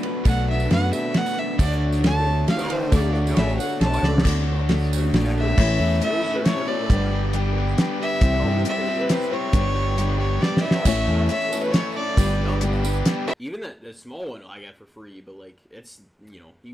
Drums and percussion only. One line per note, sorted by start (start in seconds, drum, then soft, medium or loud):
0.03 ride medium
0.25 kick loud
0.25 ride medium
0.25 tambourine medium
0.60 tambourine medium
0.71 snare medium
0.71 ride medium
0.93 tambourine medium
1.14 snare medium
1.14 ride medium
1.26 tambourine medium
1.59 kick loud
1.59 ride medium
1.59 tambourine medium
1.93 tambourine medium
2.04 snare loud
2.04 ride medium
2.48 snare medium
2.48 ride medium
2.59 tambourine medium
2.70 ride medium
2.70 tambourine soft
2.92 kick loud
2.92 ride medium
2.92 tambourine loud
3.04 tambourine soft
3.15 tambourine soft
3.27 tambourine medium
3.37 snare medium
3.37 ride medium
3.49 tambourine soft
3.60 tambourine medium
3.81 snare medium
3.81 ride medium
3.94 tambourine medium
4.04 snare medium
4.04 tambourine soft
4.18 snare medium
4.25 kick loud
4.25 crash loud
4.25 tambourine medium
4.69 snare medium
4.69 ride medium
4.93 tambourine loud
5.14 snare medium
5.14 ride medium
5.26 tambourine soft
5.38 tambourine soft
5.58 kick loud
5.58 crash loud
6.02 closed hi-hat medium
6.45 snare medium
6.45 closed hi-hat medium
6.90 kick loud
6.90 closed hi-hat medium
7.33 closed hi-hat medium
7.78 snare medium
7.78 closed hi-hat medium
8.21 kick loud
8.21 closed hi-hat medium
8.65 closed hi-hat medium
9.09 snare medium
9.09 closed hi-hat medium
9.53 kick loud
9.53 closed hi-hat medium
9.98 closed hi-hat medium
10.43 snare medium
10.57 snare medium
10.71 snare loud
10.85 kick loud
10.85 tambourine loud
10.85 crash loud
11.29 closed hi-hat medium
11.29 tambourine soft
11.41 tambourine soft
11.53 tambourine loud
11.64 tambourine soft
11.74 snare medium
11.74 closed hi-hat medium
12.17 kick loud
12.17 closed hi-hat medium
12.17 tambourine loud
12.61 closed hi-hat medium
12.61 tambourine soft
12.73 tambourine soft
12.85 tambourine loud
12.95 tambourine soft
13.05 snare medium
13.05 closed hi-hat medium